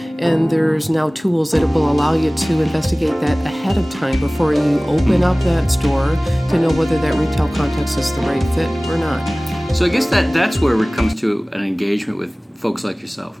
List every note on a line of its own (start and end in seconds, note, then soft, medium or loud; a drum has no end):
0.00 0.69 F4 medium
0.24 0.68 C#3 medium
0.24 0.69 A#3 medium
0.24 0.70 D#4 medium
0.24 0.68 G4 medium
0.29 0.72 G#3 loud
0.29 0.71 F4 medium
1.52 2.80 D#2 loud
1.52 2.82 A#3 loud
1.52 2.84 C4 medium
1.52 1.77 C4 medium
1.52 11.13 F4 medium
1.52 kick loud
1.52 ride medium
1.57 2.85 F4 loud
1.57 2.86 G4 loud
1.98 2.39 G4 loud
1.98 ride medium
2.41 2.63 D#4 loud
2.41 snare loud
2.41 ride medium
2.66 snare medium
2.84 3.05 D#2 loud
2.84 3.06 C5 medium
2.84 kick loud
2.84 ride medium
3.04 4.49 C4 medium
3.04 4.50 D4 medium
3.04 ride soft
3.09 4.52 F4 medium
3.09 4.53 A4 medium
3.27 3.49 C4 medium
3.27 kick loud
3.27 ride medium
3.70 4.10 G4 loud
3.70 kick medium
3.70 ride medium
3.95 snare soft
4.13 4.95 D2 loud
4.13 4.35 D4 loud
4.13 snare loud
4.13 ride medium
4.53 6.44 D#4 medium
4.53 4.77 C5 medium
4.53 6.43 D5 medium
4.53 ride medium
4.58 6.46 G4 medium
4.58 6.47 A#4 loud
4.98 6.23 C2 loud
4.98 5.20 C4 medium
4.98 kick loud
4.98 ride medium
5.23 snare medium
5.41 5.82 G4 loud
5.41 ride medium
5.64 kick loud
5.83 6.06 D#4 loud
5.83 snare loud
5.83 ride medium
6.26 6.47 C2 loud
6.26 6.49 C5 medium
6.26 kick loud
6.26 ride medium
6.49 6.67 D4 medium
6.49 6.67 D#4 medium
6.49 6.68 G4 medium
6.49 6.69 A#4 medium
6.69 8.26 C#2 medium
6.69 6.92 C4 medium
6.69 ride medium
7.10 8.15 D#4 medium
7.10 8.16 F4 medium
7.10 7.53 G4 loud
7.10 ride medium
7.15 8.17 G#3 medium
7.15 8.18 A#4 loud
7.36 kick loud
7.55 7.77 D#4 loud
7.55 snare loud
7.55 ride medium
7.78 ride soft
7.97 8.20 C5 medium
7.97 ride medium
8.19 9.86 A#3 loud
8.19 9.87 C4 medium
8.19 snare medium
8.23 9.88 F4 medium
8.23 9.90 G4 loud
8.41 9.66 D#2 loud
8.41 8.63 C4 medium
8.41 kick loud
8.41 ride medium
8.83 9.24 G4 medium
8.83 ride medium
9.26 9.48 D#4 loud
9.26 snare loud
9.26 ride medium
9.52 snare medium
9.69 9.90 D#2 loud
9.69 9.91 C5 medium
9.69 kick loud
9.69 ride medium
9.90 11.13 C4 medium
9.90 11.13 D4 medium
9.90 ride soft
9.95 11.13 F4 medium
9.95 11.13 A4 medium
10.12 10.34 C4 medium
10.12 kick loud
10.12 ride medium
10.55 10.96 G4 loud
10.55 kick medium
10.55 ride medium
10.80 snare soft
10.98 11.13 D2 loud
10.98 11.13 D4 loud
10.98 snare loud
10.98 ride medium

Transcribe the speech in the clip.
And there's now tools that will allow you to investigate that ahead of time before you open mm. up that store to know whether that retail context is the right fit or not. So i guess that that's where it comes to an engagement with folks like yourself